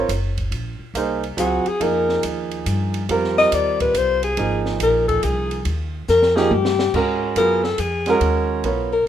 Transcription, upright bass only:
0.09 F#1
0.51 A#1
0.79 muted upright bass stroke
0.94 C2
1.37 C#2
1.65 muted upright bass stroke
1.80 F2
2.24 D#2
2.66 G2
3.09 F2
3.52 D#2
3.94 C2
4.37 G#1
4.80 A#1
5.23 C2
5.65 D#2
6.08 F2
6.51 G2
6.94 G#2
7.36 F#2
7.79 F2
8.20 D#2
8.64 B1

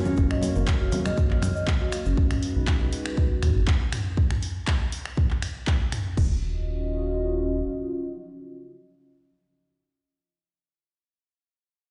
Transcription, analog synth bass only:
0.18 F#1
0.56 F#1
0.81 F#1
1.31 A#1
1.42 F#2
2.06 F#1
2.18 B1
2.56 B1
2.81 B1
3.43 D#2
3.56 G#1
6.18 D#1

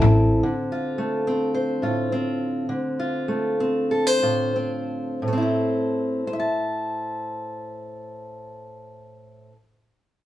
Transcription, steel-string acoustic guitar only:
Already playing: A2 E3 A3 C4 E4 A4
0.43 D3
0.72 F4
0.98 A3
1.27 C4
1.54 C5
1.82 A2 F4
2.12 C4
2.69 D3
2.99 F4
3.28 A3
3.60 C4
3.91 A4
4.07 C5
4.22 A2 F4
4.56 C4
5.22 A2
5.28 A3
5.33 C4
5.38 E4
5.42 C5
6.27 C5
6.33 E5
6.40 A5

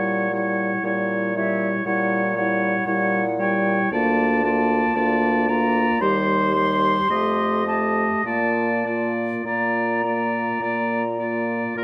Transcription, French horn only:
Already playing: G3
0.32 G3
0.83 G3
1.35 G3
1.86 G3
2.36 G3
2.86 G3
3.39 G3
3.92 A#3
4.45 A#3
4.97 A#3
5.49 A#3
6.02 G3
6.56 G3
7.10 A3
7.67 A3
8.26 A#3
8.86 A#3
9.45 A#3
10.04 A#3
10.62 A#3
11.20 A#3
11.77 A#3

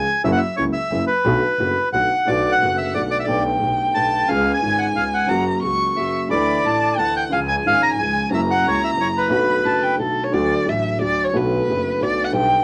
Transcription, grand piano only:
0.24 F#2 C#3 F#3 A#3 E4
0.57 C#2 C#3 F#3 A#3 E4
0.91 F#2 C#3 F#3 A#3 E4
1.25 B1 B2 D3 A3 B3 F#4
1.59 F#1 F#2 D3 A3 B3 F#4
1.94 B1 B2 D3 A3 B3 F#4
2.25 B1 B2 D3 A3 B3
2.29 F#4
2.59 F#1 F#2 D3 A3 B3 F#4
2.92 B1 B2 D3 A3 B3
2.97 F#4
3.26 B1 B2 D3 A3 B3 G4
3.60 B1 B2 D3 A3 B3 G4
3.94 B1 B2 D3 A3 B3 G4
4.27 C#2 C#3 G#3 B3 F4
4.60 G#1 G#2 C#3 G#3 B3 F4
4.95 C#2 C#3 G#3 B3
5.26 F#2 C#3 F#3 A#3
5.31 F#4
5.62 C#2 C#3 F#3 A#3 F#4
5.94 F#2 C#3 F#3 A#3
5.98 F#4
6.30 D2 D3 E3 A3 E4
6.62 A1 A2 D3 E3 A3
6.66 E4
6.96 D2 D3 E3 A3 E4
7.29 C#2 C#3 F3 G#3
7.33 F4
7.63 G#1 G#2 C#3 F3 G#3 F4
7.98 C#2 C#3 F3 G#3 F4
8.29 F#2 C#3 F#3 A#3 E4
8.63 C#2 C#3 F#3 A#3 E4
8.96 F#2 C#3 F#3 A#3 E4
9.28 B1 B2 D3 A3 B3
9.32 F#4
9.62 F#1 F#2 D3 A3 B3
9.66 F#4
9.96 B1 B2 D3 A3 B3
10.00 F#4
10.30 D2 D3 F#3 A3
10.34 F#4
10.64 A1 A2 D3 F#3 A3 F#4
10.97 D2 D3 F#3 A3
11.02 F#4
11.31 B1 B2 D3 A3 B3
11.36 F#4
11.66 F#1 F#2 D3 A3 B3
11.99 B1 B2 D3 A3 B3
12.03 F#4
12.31 B1 B2 D3 G3 B3
12.35 G4

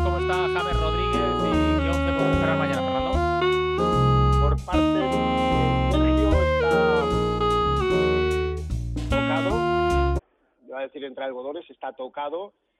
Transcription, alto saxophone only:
Already playing: F4
0.19 F#4
0.59 G#4
1.52 D#4
1.79 C#4
2.75 C4
3.15 F4
3.41 F#4
3.78 G#4
4.74 D#4
5.01 C4
5.93 D#4
6.34 C5
6.61 A#4
7.02 G#4
7.41 G#4
7.81 F#4
9.12 C#4
9.51 F4

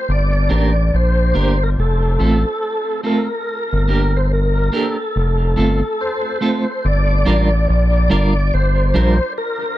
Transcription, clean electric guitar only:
0.49 A#3 D4 G4 A#4
1.34 A#3 D4 G4 A#4
2.03 muted clean electric guitar stroke
2.19 A3 C4 F4 A4
3.03 A3 C4 F4 A4
3.88 A#3 D4 G4 A#4
4.72 A#3 D4 G4 A#4
5.56 A3 C4 F4 A4
6.41 A3 C4 F4 A4
7.26 G3 D4 F4 A#4
8.10 G3 D4 F4 A#4
8.94 G3 D4 F4 A#4
9.62 muted clean electric guitar stroke

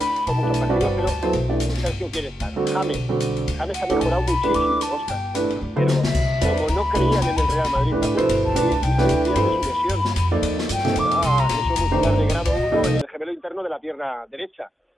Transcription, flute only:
0.00 B5
0.28 A5
0.82 F#5
0.97 A5
3.74 F#5
4.01 A5
4.28 B5
4.55 D6
4.82 A5
5.09 G5
5.96 D#5
6.04 E5
6.68 B5
7.22 G5
7.37 B5
8.45 A5
8.83 G5
9.27 B5
10.73 G5
10.99 D6
11.25 C6
11.40 A#5
12.47 D#5

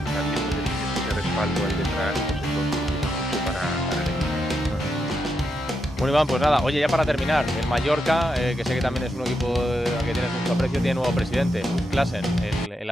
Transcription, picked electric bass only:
0.06 D2
0.35 B1
0.66 C2
0.81 C2
0.96 C2
1.11 F1
1.25 F1
1.40 F1
1.55 D2
1.70 D2
1.85 D#2
2.14 C2
2.29 D2
2.44 D2
2.73 D2
3.03 C2
3.18 C2
3.32 C2
3.47 F1
3.62 F1
3.77 F1
3.92 D2
4.07 E2
4.21 D#2
4.51 C#2
4.65 D2
4.80 A1
5.11 G1
5.39 C2
5.54 C2
5.68 C2
5.83 C2
5.99 C3
6.13 C2
6.29 F2
6.44 A#2
6.59 C2
6.72 G2
6.88 C2
7.04 A#2
7.19 A#1
7.33 G1
7.47 F1
7.63 F1
7.77 C2
7.93 C2
8.08 C2
8.22 C2
8.36 C3
8.51 C2
8.66 F2
8.82 A#2
8.96 C2
9.10 G2
9.24 C2
9.41 A#2
9.56 C2
9.69 F1
9.84 G1
10.00 G1
10.15 A#1
10.29 A#1
10.45 A#1
10.60 A#1
10.74 A#2
10.90 A#1
11.04 D2
11.19 G2
11.34 A#1
11.49 F2
11.63 A#1
11.78 G2
11.93 A#1
12.08 F2
12.22 F1
12.38 A#1
12.52 F1

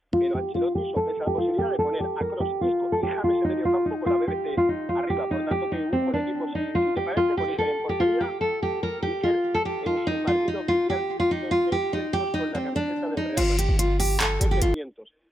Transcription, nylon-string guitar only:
0.13 F4
0.35 G4
0.55 F4
0.75 G4
0.96 A4
1.27 G4
1.38 F4
1.58 G4
1.79 A4
2.00 G4
2.21 A#4
2.40 G4
2.61 F4
2.92 A4
3.03 G4
3.24 F4
3.44 D#4
3.65 F4
3.86 D#4
4.06 F4
4.28 G4
4.57 F4
4.69 D#4
4.89 F4
5.10 G4
5.31 D#4
5.51 G4
5.72 D#4
5.93 C4
6.14 D4
6.55 D#4
6.75 F4
6.97 G4
7.17 F4
7.37 G4
7.58 A4
7.89 G4
8.00 F4
8.21 G4
8.41 A4
8.63 G4
8.83 A#4
9.03 G4
9.23 F4
9.54 A4
9.65 G4
9.86 F4
10.07 D#4
10.27 F4
10.48 D#4
10.68 F4
10.90 G4
11.20 F4
11.31 D#4
11.51 F4
11.72 G4
11.93 D#4
12.13 G4
12.34 D#4
12.55 C4
12.76 D4
13.17 D#4
13.37 F4
13.59 G4
13.79 F4
14.00 G4
14.21 A4
14.51 G4
14.62 F4

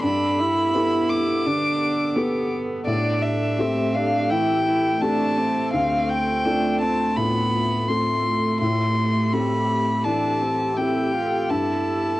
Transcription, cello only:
0.03 D4
0.40 E4
1.45 D4
2.16 B3
2.87 D4
3.60 C4
3.95 D4
4.30 E4
4.66 E4
5.03 D4
5.39 C4
6.45 D4
6.82 C4
7.17 B3
7.89 A3
10.05 D4
10.41 C4
10.78 E4
11.14 F4
11.50 E4

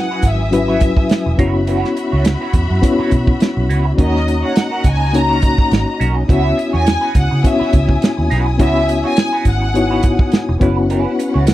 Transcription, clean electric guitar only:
0.11 E4 F#4 B4
0.41 muted clean electric guitar stroke
0.53 muted clean electric guitar stroke
0.68 E4 F#4 B4
0.81 muted clean electric guitar stroke
0.97 muted clean electric guitar stroke
1.26 muted clean electric guitar stroke
1.39 E4 F#4 B4
1.54 muted clean electric guitar stroke
1.67 E4 F#4 B4
1.96 muted clean electric guitar stroke
2.12 E4 F#4 C#5
2.41 E4 F#4 B4
2.55 muted clean electric guitar stroke
2.70 muted clean electric guitar stroke
2.83 muted clean electric guitar stroke
2.99 E4 F#4 B4
3.12 muted clean electric guitar stroke
3.28 muted clean electric guitar stroke
3.57 muted clean electric guitar stroke
3.69 E4 F#4 B4
3.85 muted clean electric guitar stroke
3.98 C#4 F#4 A#4
4.27 muted clean electric guitar stroke
4.43 C#4 F#4 C#5
4.56 muted clean electric guitar stroke
4.71 C#4 F#4 A#4
4.85 muted clean electric guitar stroke
5.00 muted clean electric guitar stroke
5.14 muted clean electric guitar stroke
5.29 C#4 F#4 A#4
5.58 muted clean electric guitar stroke
5.87 muted clean electric guitar stroke
6.00 C#4 F#4 A#4
6.16 muted clean electric guitar stroke
6.29 E4 F#4 B4
6.57 muted clean electric guitar stroke
6.73 E4 F#4 C#5
6.86 muted clean electric guitar stroke
7.01 E4 F#4 B4
7.15 muted clean electric guitar stroke
7.31 muted clean electric guitar stroke
7.44 muted clean electric guitar stroke
7.60 E4 F#4 B4
7.73 muted clean electric guitar stroke
7.88 muted clean electric guitar stroke
8.17 muted clean electric guitar stroke
8.30 E4 F#4 B4
8.46 muted clean electric guitar stroke
8.60 E4 F#4 B4
8.89 muted clean electric guitar stroke
9.04 E4 F#4 C#5
9.33 E4 F#4 B4
9.46 muted clean electric guitar stroke
9.62 muted clean electric guitar stroke
9.75 muted clean electric guitar stroke
9.91 E4 F#4 B4
10.05 muted clean electric guitar stroke
10.19 muted clean electric guitar stroke
10.49 muted clean electric guitar stroke
10.61 C#4 E4 B4
10.77 muted clean electric guitar stroke
10.89 C#4 E4 B4
11.19 muted clean electric guitar stroke
11.34 C#4 E4 C#5
11.47 muted clean electric guitar stroke

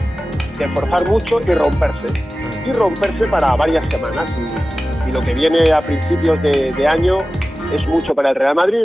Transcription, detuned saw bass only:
Already playing: D#1
0.62 F2
0.84 D#1
1.64 C2
1.72 C2
2.38 G1
3.03 A#1
4.13 G1
4.57 C2
5.22 F1
5.88 F2
6.54 D#1
7.63 F2
7.85 D#1

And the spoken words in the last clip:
de forzar mucho y romperse. Y romperse para varias semanas. Y, y lo que viene a principios de, de año es mucho para el Real Madrid.